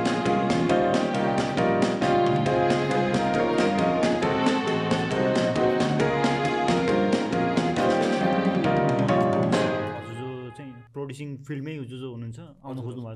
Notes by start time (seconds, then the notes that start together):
Already playing: A#1 G#3 A#3 C#4 F4 G#4
0.05 snare, ride
0.25 C2 G#3 A#3 C#4 F4 G#4, kick, ride
0.49 E2 A#3 C#4 F4, kick, snare, ride
0.69 D#2 D#3 G3 C#4 D#4 F4 C5, kick, ride
0.93 A#3 C#4 G4, snare, ride
1.13 C2 G3 C#4 D#4 F4 A#4, ride
1.38 kick, snare, ride
1.57 A#1 G3 C#4 D#4 F4 A#4, kick, ride
1.82 snare, ride
2.01 C#2 G3 A#3 C#4 D#4 F4 G4, kick, snare
2.26 D2, mid tom
2.36 floor tom
2.45 C#2 C#3 G#3 C4 D#4 F4 G#4 C5, kick, ride
2.70 snare, ride
2.89 C2 G#3 C4 D#4 F4 B4, ride
2.95 C5
3.14 D#4 F4 A#4, kick, snare, ride
3.34 D#2 G#3 C#4 D#4 F4 C5, kick, ride
3.40 C#5
3.58 G2, snare, ride
3.78 F2 G#3 C#4 D#4 F4 D#5, kick, ride
4.02 D#2 G#4, kick, snare, ride
4.22 G#1 G#2 G#3 C4 D#4 F#4 A4, kick, ride
4.46 snare, ride
4.66 A1 G#3 C4 D#4 F#4 G#4, ride
4.91 A4, kick, snare, ride
5.10 C2 C3 G#3 C4 D#4 F#4 A#4, kick, ride
5.17 C5
5.35 A#1, snare, ride
5.55 D#2 G#3 C4 D#4 F#4 B4, kick, ride
5.61 C5
5.80 D2, kick, snare, ride
5.99 C#2 C#3 G#3 A#3 C#4 D#4 F4 G#4 A#4, kick, ride
6.05 F4
6.24 snare, ride
6.43 D#2 G#3 A#3 C#4 F4 G#4, ride
6.68 F2 F4 A#4, kick, snare, ride
6.88 G2 G#3 A#3 C#4 F4 C5, kick, ride
7.13 G#2, snare, ride
7.32 F2 G#3 A#3 C#4 F4 G#4 A#4, kick, ride
7.57 E2, kick, snare, ride
7.76 D#2 D#3 G3 A#3 C#4 D#4 F4 G4 B4, kick, snare
7.82 C5
7.89 snare
8.01 snare
8.11 snare
8.20 F2 F3 C#4 D#4 F4 C5, high tom
8.26 G3
8.33 high tom
8.45 high tom
8.55 mid tom
8.64 C#2 G3 C#4 D#4 F4 A#4, kick, mid tom
8.77 mid tom
8.89 C2, mid tom
8.99 mid tom
9.08 A#1 G3 C#4 D#4 F4 C#5, kick, mid tom
9.21 floor tom
9.33 A1, floor tom
9.43 floor tom
9.52 G#1 G#3 D#4 G4 G#4 C5, snare, floor tom, splash